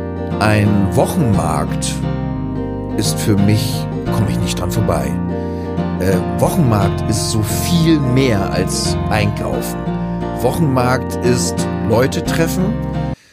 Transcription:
Already playing: F2 A#3 D4 F4 G4 D5 G5 A#5
0.16 A#3 D4 G4
0.30 F3 A#3 D4 G4
0.50 A#3 D4 G4
0.64 A#2 F3 A#3 D4 G4
0.98 F3 A#3 D4 G4
1.18 A#3 D4 G4
1.32 C2 C3 D#3 A#3 C4 D#4 G4 C5 G5
1.66 D#3 A#3 C4 G4
2.01 C3 D#3 A#3 C4 G4
2.36 G1
2.55 A#3 C4 G4
2.89 A#3 C4 G4
3.03 D#3 A#3 C4 G4
3.23 A#3 C4 G4
3.37 C3 D#3 A#3 C4 G4
3.71 D#3 A#3 C4 G4
3.92 A#3 C4 G4
4.05 A#1 A#2 F3 A#3 D4 F4 G4 D5 A#5
4.39 F3 A#3 D4 G4
4.75 A#2 F3 A#3 D4 G4
5.09 F2
5.29 A#3 D4 G4
5.63 A#3 D4 G4
5.77 F3 A#3 D4 G4
5.97 A#3 D4 G4
6.11 A#2 F3 A#3 D4 G4
6.45 F1 D#3 A3 D#4 F4 D#5 A5 C6
6.66 D#3 A3 D#4 F4
6.80 F2 C3 D#3 A3 D#4 F4
7.14 D#3 A3 D#4 F4
7.47 F2 C3 D#3 A3 D#4 F4
7.82 C2
8.02 D#3 A3 D#4 F4
8.36 D#3 A3 D#4 F4
8.51 D#3 A3 D#4 F4
8.71 D#3 A3 D#4 F4
8.84 F2 C3 D#3 A3 D#4 F4
9.18 D#3 A3 D#4 F4
9.38 D#3 A3 D#4 F4
9.52 A#1 A#2 F3 A#3 D4 G4 D5 G5 A#5
9.86 F3 A#3 D4 G4
10.21 A#2 F3 A#3 D4 G4
10.55 F2
10.75 A#3 D4 G4
11.09 A#3 D4 G4
11.23 F3 A#3 D4 G4
11.43 A#3 D4 G4
11.57 A#2 F3 A#3 D4 G4
11.90 F3 A#3 D4 G4
12.11 A#3 D4 G4
12.25 C2 C3 D#3 A#3 C4 D#4 G4 C5 A#5
12.58 D#3 A#3 C4 G4
12.93 C3 D#3 A#3 C4 G4

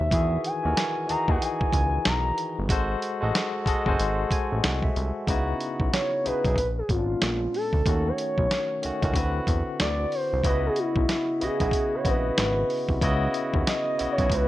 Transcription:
Already playing: B2 A3 D#4 C5 E5
0.01 D#2
0.11 E2 D#3 E3 F#4 G#4, kick, closed hi-hat
0.44 G#5, closed hi-hat
0.63 D#2 E3 D#4 F#4 A#4
0.77 snare, closed hi-hat
1.07 D#2 E3 D#4 F#4 G#4 A#5, closed hi-hat
1.28 D#2 E3 D#4 F#4 G#4 F#5, kick
1.42 G#5, closed hi-hat
1.61 kick
1.73 C#2, kick, closed hi-hat
2.05 B1 A#5, snare, closed hi-hat
2.38 closed hi-hat
2.59 G1
2.69 G#1 G#3 F#4 A4 C5, kick, closed hi-hat
3.02 closed hi-hat
3.21 A1 G#3 F#4 A4 D#5
3.35 snare, closed hi-hat
3.65 F#1 G#3 F#4 A4 D#5 A5, kick, closed hi-hat
3.86 F#1 G#3 F#4 A4 C5 G#5, kick
4.00 G#1 C6, closed hi-hat
4.31 A1 G#5, kick, closed hi-hat
4.52 A1
4.63 C2 F#5, snare, closed hi-hat
4.83 E5, kick
4.96 C2, closed hi-hat
5.27 C#2 C#3 B3 D#4 E4 F#4, kick, closed hi-hat
5.61 closed hi-hat
5.80 B1, kick
5.93 C#5, snare, closed hi-hat
6.24 B1 C#3 B3 D#4 E4 G#4 B4, closed hi-hat
6.44 B1 C#3 B3 D#4 E4 G#4, kick, closed hi-hat
6.56 A#1 B4, kick, closed hi-hat
6.78 G#4
6.89 G#1 A#2 G#3 B3 C#4 F4, kick, closed hi-hat
6.99 D4
7.22 A#1, snare, closed hi-hat
7.54 A4, open hi-hat
7.73 D2, kick
7.86 D#2 D#3 A3 C#4 F#4, kick, closed hi-hat
8.08 C#5
8.18 C#5, closed hi-hat
8.38 B1, kick
8.51 snare, closed hi-hat
8.82 C#2 D#3 A3 C#4 F#4, closed hi-hat
9.02 C#2 D#3 A3 C#4 F#4, kick, closed hi-hat
9.14 D2 D3 C4 E4 F#4 B4, kick, closed hi-hat
9.47 E2, kick, closed hi-hat
9.80 D2 D5, snare, closed hi-hat
10.12 C5, open hi-hat
10.33 C2
10.43 C#2 C#3 B3 E4 F#4 B4 D#5, kick, closed hi-hat
10.66 G#4
10.76 E4, closed hi-hat
10.96 B1, kick
11.09 snare, closed hi-hat
11.40 B1 C#3 B3 E4 F#4 G#4 D#5, closed hi-hat
11.60 B1 C#3 B3 E4 F#4 B4, kick, closed hi-hat
11.71 kick, closed hi-hat
11.95 C#5
12.04 A#1 C#3 B3 E4 F#4 D#5, kick, closed hi-hat
12.09 B4
12.38 G#1, snare, closed hi-hat
12.70 open hi-hat
12.89 C2, kick
13.01 C#2 C#3 B3 E4 F#4 D#5, kick, closed hi-hat
13.34 closed hi-hat
13.54 D#2, kick
13.67 D#5, snare, closed hi-hat
13.98 B1 C#3 B3 E4 F#4 D#5, closed hi-hat
14.12 C#5
14.17 B1 C#3 B3 E4 F#4 G#4, kick, closed hi-hat
14.30 C#2, kick, closed hi-hat
14.34 B4

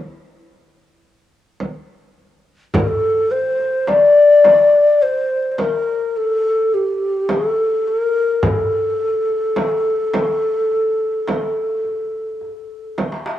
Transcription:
1.60 frame drum
2.74 A4, darbuka dum, frame drum
2.80 A#4
2.88 A4
3.02 darbuka ka
3.31 C5, darbuka ka
3.59 darbuka ka
3.87 D5, darbuka tek, frame drum
4.44 darbuka tek, frame drum
4.73 darbuka ka
5.02 C5, darbuka ka
5.52 C5
5.58 A#4, darbuka tek, frame drum
6.17 A4
6.72 G4, darbuka ka
7.29 A4, darbuka tek, frame drum
7.88 A#4
8.43 A4, frame drum, darbuka dum
8.72 darbuka ka
9.00 darbuka ka
9.29 darbuka ka
9.56 darbuka tek, frame drum
9.85 darbuka ka
10.14 darbuka tek, frame drum
10.71 darbuka ka
11.28 darbuka tek, frame drum
11.84 darbuka ka
12.41 darbuka ka
12.98 darbuka tek, frame drum
13.12 darbuka ka
13.26 darbuka tek

